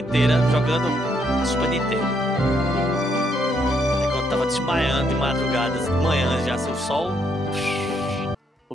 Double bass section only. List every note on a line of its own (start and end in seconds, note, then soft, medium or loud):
0.09 0.40 B1 medium
1.23 1.54 C2 medium
2.37 2.69 C2 medium
3.53 3.84 C2 medium
4.69 5.01 C2 medium
5.85 6.17 F1 medium
7.05 7.39 G1 medium
8.28 8.35 G1 medium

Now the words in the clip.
inteira jogando Super Nintendo. Aí quando tava desmaiando de madrugada, assim, de manhã já, assim, o sol. O